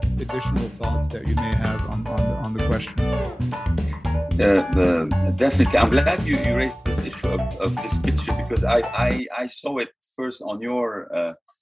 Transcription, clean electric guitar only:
0.29 D4 A4 C#5
0.56 muted clean electric guitar stroke
0.83 D4 A4 B4
0.99 muted clean electric guitar stroke
1.11 muted clean electric guitar stroke
1.25 muted clean electric guitar stroke
1.37 D4 A4 B4
1.52 muted clean electric guitar stroke
1.64 D4 A4 C#5
1.92 muted clean electric guitar stroke
2.06 D4 A4 B4
2.17 D4 A4 B4
2.60 muted clean electric guitar stroke
2.71 muted clean electric guitar stroke
2.87 muted clean electric guitar stroke
3.13 D4 A4 C#5
3.26 muted clean electric guitar stroke
3.41 muted clean electric guitar stroke
3.52 D4 A4 B4
3.66 muted clean electric guitar stroke
3.93 muted clean electric guitar stroke
4.06 D4 A4 B4
4.21 muted clean electric guitar stroke
4.57 D4 G#4 D5
4.85 muted clean electric guitar stroke
5.12 D4 G#4 C#5
5.27 muted clean electric guitar stroke
5.38 muted clean electric guitar stroke
5.53 muted clean electric guitar stroke
5.66 D4 G#4 C#5
5.80 muted clean electric guitar stroke
5.92 D4 G#4 D5
6.18 muted clean electric guitar stroke
6.33 D4 G#4 C#5
6.45 F#4 A4 D5
6.86 muted clean electric guitar stroke
6.98 muted clean electric guitar stroke
7.13 muted clean electric guitar stroke
7.39 F#4 A4 E5
7.51 muted clean electric guitar stroke
7.66 muted clean electric guitar stroke
7.77 F#4 A4 D5
7.92 muted clean electric guitar stroke
8.18 muted clean electric guitar stroke
8.29 F#4 A4 D5
8.44 muted clean electric guitar stroke
8.83 F#4 A4 E5
9.10 muted clean electric guitar stroke

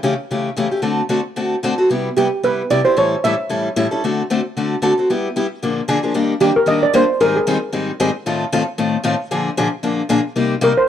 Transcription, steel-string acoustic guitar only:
0.03 C#3 E3 A3 C#4 G4
0.31 C#3 E3 A3 C#4 G4
0.56 C#3 E3 A3 C#4 G4
0.71 A3 C#4 G4
0.82 D3 A3 C4 F#4 A4
1.09 D3 A3 C4 F#4 A4
1.36 D3 A3 C4 F#4 A4
1.63 D3 A3 C4 F#4 A4
1.78 C4 F#4 A4
1.90 C3 G3 B3 E4 G4
2.17 C3 G3 B3 E4 G4
2.43 C3 G3 B3 E4 G4
2.70 C3 G3 B3 E4 G4
2.85 B3 E4 G4
2.96 A2 E3 G3 C#4 E4 A4
3.24 A2 E3 G3 C#4 E4 A4
3.49 A2 E3 G3 C#4 E4 A4
3.76 A2 E3 G3 C#4 E4 A4
3.91 G3 C#4 E4 A4
4.04 D3 A3 C4 F#4 A4
4.30 D3 A3 C4 F#4 A4
4.57 D3 A3 C4 F#4 A4
4.82 D3 A3 C4 F#4 A4
4.98 C4 F#4 A4
5.10 G3 B3 E4 G4
5.36 G3 B3 E4 G4
5.62 A#2 D3 F3 A#3 D4 G#4
5.88 A#2 D3 F3 A#3 D4 G#4
6.03 F3 A#3 D4 G#4
6.14 D#3 G3 A#3 D4 G4
6.40 D#3 G3 A#3 D4 G4
6.66 D#3 G3 A#3 D4 G4
6.93 D#3 G3 A#3 D4 G4
7.20 G#2 D#3 G3 C4 D#4 G#4
7.47 G#2 D#3 G3 C4 D#4 G#4
7.73 G#2 D#3 G3 C4 D#4 G#4
8.00 G#2 D#3 G3 C4 D#4 G#4
8.26 A2 D#3 A3 C4 F4 A4
8.52 A2 D#3 A3 C4 F4 A4
8.78 A2 D#3 A3 C4 F4 A4
9.03 A2 D#3 A3 C4 F4 A4
9.31 A#2 D3 F3 A#3 D4 G#4
9.57 A#2 D3 F3 A#3 D4 G#4
9.83 A#2 D3 F3 A#3 D4 G#4
10.09 A#2 D3 F3 A#3 D4 G#4
10.36 C3 G3 A#3 D#4 G4
10.61 C3 G3 A#3 D#4 G4

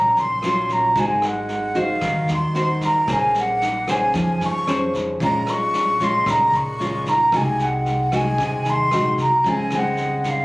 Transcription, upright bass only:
Already playing: A#1
0.17 A#1
0.96 G#1
2.02 D#2
2.29 D#2
3.08 A#1
4.14 F2
4.40 F2
5.21 A#1
6.26 C#2
6.52 C#2
7.32 C2
8.38 D#2
8.66 D#2
8.93 A#1
9.18 C2
9.44 C#2

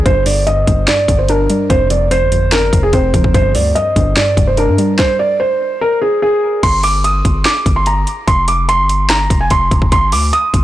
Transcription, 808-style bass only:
0.06 G1
0.67 G1
1.08 G1
1.70 F1
2.21 G1
2.73 F1
2.93 F1
3.14 F1
3.24 F1
3.34 G1
3.55 D2
3.96 G1
4.37 F1
4.68 G2
6.63 G1
7.25 G1
7.66 G1
8.28 F1
8.79 G1
9.30 F1
9.51 F1
9.71 F1
9.82 F1
9.92 G1
10.12 D2
10.54 G1

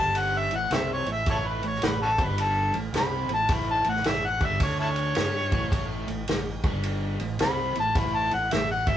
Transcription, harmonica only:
0.00 A5
0.17 F#5
0.37 E5
0.56 F#5
0.74 E5
0.93 C#5
1.12 E5
1.30 E4 A4 C#5
1.47 B4
1.67 C#5
1.85 B4
2.02 C#4 F#4 A4
2.23 B4
2.41 A4
2.97 B5
3.34 A5
3.53 B5
3.70 A5
3.89 F#5
4.08 E5
4.26 F#5
4.45 E5
4.63 C#5
4.80 E4 A4 C#5
7.41 B5
7.80 A5
7.98 B5
8.15 A5
8.34 F#5
8.53 E5
8.71 F#5
8.89 E5

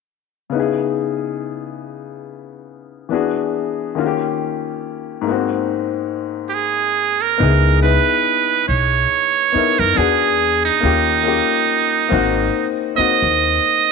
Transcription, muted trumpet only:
6.49 G4
6.54 G#4
7.22 A#4
7.83 B4
8.68 C#5
9.79 A#4
9.97 G#4
10.65 D#4
12.96 D#5

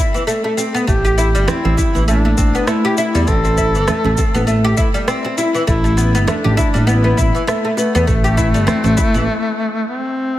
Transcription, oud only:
Already playing: E4
0.14 E3
0.27 A3
0.44 A3
0.57 C4
0.75 B3
0.87 A3
1.05 G4
1.18 E4
1.35 G3
1.48 C4
1.65 C4
1.78 E4
1.95 E3
2.08 A3
2.25 A3
2.37 C4
2.55 B3
2.67 A3
2.85 G4
2.98 E4
3.15 G3
3.27 C4
3.45 C4
3.58 E4
3.75 E3
3.88 A3
4.05 A3
4.18 C4
4.34 B3
4.47 A3
4.64 G4
4.77 E4
4.94 G3
5.08 C4
5.25 C4
5.38 E4
5.55 E3
5.67 A3
5.84 A3
5.97 B3
6.15 B3
6.28 A3
6.44 G4
6.57 E4
6.74 G3
6.87 B3
7.04 B3
7.17 E4
7.35 E3
7.47 A3
7.65 A3
7.78 B3
7.95 B3
8.07 A3
8.24 G4
8.37 E4
8.54 G3
8.67 C4
8.84 C4
8.97 E4
9.14 E3

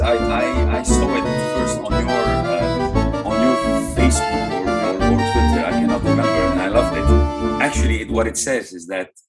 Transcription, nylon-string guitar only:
0.19 D3 A3 D4 F4
0.55 D3 A3 D4 F4
0.88 B2 D#3 A3 B3 F#4
1.24 B2 D#3 A3 B3 F#4
1.57 B2 D#3 A3 B3 F#4
1.91 B2 E3 G3 B3 E4
2.25 B2 E3 G3 B3 E4
2.59 B2 E3 G3 B3 E4
2.94 E3 A3 C#4 E4
3.27 E3 A3 C#4 E4
3.63 E3 A3 C#4 E4
3.97 D3 F3 A3 D4 E4
4.32 D3 F3 A3 D4 E4
4.65 D3 F3 A3 D4 E4
5.00 D3 F3 A#3 D4 G4
5.36 D3 F3 A#3 D4 G4
5.68 D3 F3 A#3 D4 G4
6.03 E3 G3 C#4 E4
6.36 E3 G3 C#4 E4
6.71 E3 G3 C#4 E4
7.06 D3 A3 D4 F4
7.39 D3 A3 D4 F4
7.75 D3 A3 D4 F4
8.08 D3 A3 D4 F4

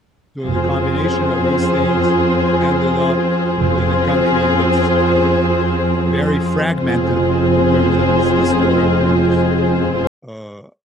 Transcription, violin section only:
0.46 G#4 C5
3.60 G#4 C5
6.78 G#4 C5
9.95 G#4 C5

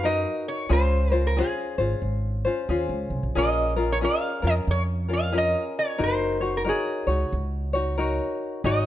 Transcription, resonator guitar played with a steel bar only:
0.05 D#5
0.48 C#5
0.73 C5
1.27 A#4
1.38 G#4
3.38 D#5
3.92 C#5
4.05 F5
4.47 D#5
4.71 C#5
5.13 F5
5.38 D#5
5.79 C#5
6.03 C5
6.57 A#4
6.69 G#4
8.66 D#5

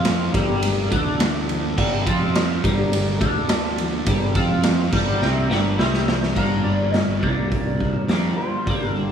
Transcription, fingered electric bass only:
Already playing: F2
0.34 G1
0.91 D2
1.78 G1
2.06 F2
2.64 G1
3.21 D2
4.06 G1
4.35 F2
4.92 G1
5.21 C2
5.50 G1
5.78 C2
6.36 G1
6.65 G1
7.07 G1
7.23 C2
8.08 F2
8.67 G1
8.95 G1

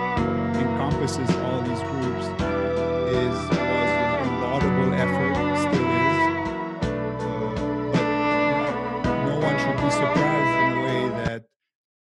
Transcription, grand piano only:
0.16 F#3 A#3 E4
0.53 F#3 A#3 E4
0.91 F#3 A#3 E4
1.28 F#3 A#3 E4
1.65 A#3 E4
2.03 F#3 A#3 E4
2.40 G3 D4 E4
2.76 G3 D4 E4
3.13 G3 D4 E4
3.50 G3 D4 E4
3.86 G3 D4 E4
4.23 G3 D4 E4
4.60 F#3 B3 D4
4.97 F#3 B3 D4
5.34 F#3 B3 D4
5.71 F#3 A#3 E4
6.09 F#3 A#3 E4
6.45 F#3 A#3 E4
6.81 A3 B3 D4
7.19 A3 B3 D4
7.56 A3 B3 D4
7.93 A3 B3 D4
8.31 A3 B3 D4
8.68 A3 B3 D4
9.04 G#3 B3 E4
9.41 G#3 B3 E4
9.78 G#3 B3 E4
10.15 G#3 B3 E4
10.52 G#3 B3 E4
10.88 G#3 B3 E4

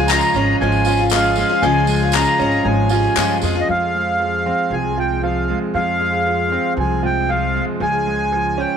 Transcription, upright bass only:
Already playing: C#2
0.34 G#1
0.61 G#1
1.62 C#2
2.39 G#1
2.65 G#1
3.17 G2
3.43 F2
3.69 F2
4.70 C2
5.74 F2
6.77 C2
7.80 C#2

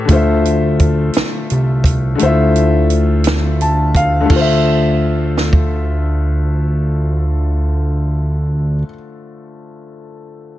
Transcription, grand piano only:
Already playing: A2 A3 B4 C#5
0.05 D3 A3
0.10 F4 C5
0.15 E5
2.15 D3 A3
2.21 E4 C5
2.25 F4 E5
3.62 A5
3.97 F5
4.21 D3
4.26 A3
4.31 F4
4.36 C5
4.41 E5

